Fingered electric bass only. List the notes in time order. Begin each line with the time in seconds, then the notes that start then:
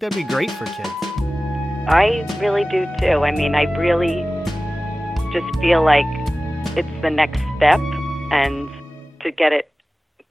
1.19 C#2
1.92 E2
3.00 F1
3.38 F#1
4.46 G#1
5.17 A#1
5.55 B1
6.28 D#2
7.35 C2
7.74 C#2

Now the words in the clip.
that'd be great for kids. I really do too. I mean, I really just feel like it's the next step and to get it